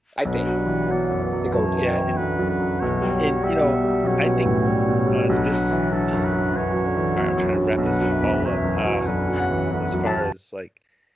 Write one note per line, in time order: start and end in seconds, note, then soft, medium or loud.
0.24 1.50 B1 soft
0.24 0.59 F#3 soft
0.24 0.86 D4 soft
0.24 0.93 B4 soft
0.24 1.55 F#5 soft
0.47 0.82 F#3 soft
0.58 0.92 G3 soft
0.66 0.89 E3 soft
0.90 1.24 F#3 soft
0.90 1.53 B3 soft
0.90 1.56 D5 soft
1.10 1.45 F#2 soft
1.22 2.17 E3 soft
1.33 1.67 F#3 soft
1.53 1.87 F#2 soft
1.53 2.86 C#4 soft
1.53 2.19 C#5 soft
1.53 1.87 A5 soft
1.74 2.08 F#3 soft
1.85 2.18 G5 soft
1.96 2.17 E3 soft
2.15 2.80 D3 soft
2.15 2.52 F#3 soft
2.15 2.49 B4 soft
2.15 5.29 F#5 soft
2.39 2.73 F#2 soft
2.50 2.82 B4 soft
2.60 2.81 F#3 soft
2.80 4.01 B1 soft
2.80 3.13 E3 soft
2.80 3.42 B3 soft
2.80 3.45 C#5 soft
3.01 3.34 G3 soft
3.12 3.44 F#3 soft
3.22 3.43 F#3 soft
3.42 4.07 G3 soft
3.42 3.76 G3 soft
3.42 4.06 B3 soft
3.42 4.08 E5 soft
3.63 3.96 B2 soft
3.84 4.17 G3 soft
4.04 5.25 B1 soft
4.04 4.38 F#3 soft
4.04 5.31 C#4 soft
4.04 5.29 C#5 soft
4.25 4.59 B2 soft
4.36 4.69 E3 soft
4.46 4.67 A2 soft
4.67 5.00 G3 soft
4.88 5.21 B2 soft
4.99 6.54 F#3 soft
5.07 5.28 G3 soft
5.29 6.50 B1 soft
5.29 5.91 D4 soft
5.29 5.94 B4 soft
5.29 5.91 F#5 soft
5.49 5.83 F#3 soft
5.71 5.92 E3 soft
5.91 6.25 F#3 soft
5.91 6.57 D4 soft
5.91 6.26 A4 soft
5.91 6.53 F#5 soft
6.13 6.46 F#2 soft
6.24 6.58 B4 soft
6.33 6.67 F#3 soft
6.53 6.87 F#2 soft
6.53 6.87 E3 soft
6.53 6.96 C#4 soft
6.53 7.54 C#5 soft
6.53 7.51 F#5 soft
6.72 7.07 F#3 soft
6.86 7.19 D3 soft
6.96 7.17 E3 soft
7.15 7.50 F#3 soft
7.15 8.17 F#3 soft
7.15 7.46 B3 soft
7.37 7.71 F#2 soft
7.50 8.47 D4 soft
7.58 7.93 F#3 soft
7.78 9.03 B1 soft
7.78 8.13 F#5 soft
7.83 8.47 B4 soft
8.01 8.35 F#2 soft
8.12 8.44 E5 soft
8.21 8.43 E2 soft
8.44 9.04 E3 soft
8.44 8.78 F#3 soft
8.44 9.74 C#4 soft
8.44 9.08 C#5 soft
8.44 8.78 E5 soft
8.64 8.99 F#2 soft
8.77 9.71 F#5 soft
8.86 9.20 F#3 soft
9.07 9.42 F#2 soft
9.07 9.42 D3 soft
9.07 9.72 B4 soft
9.28 9.64 F#3 soft
9.38 9.73 C#3 soft
9.38 10.03 F#5 soft
9.51 9.73 E3 soft
9.70 10.07 D3 soft
9.70 10.09 F#3 soft
9.70 10.08 B3 soft
9.70 10.07 B4 soft
9.70 10.06 F#5 soft
9.93 10.32 F#2 soft
10.06 10.32 A5 soft
10.16 10.32 F#3 soft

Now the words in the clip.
i think they go with the yeah adult. and and you know i think uh this all right i'm trying to wrap this all up uh as far as like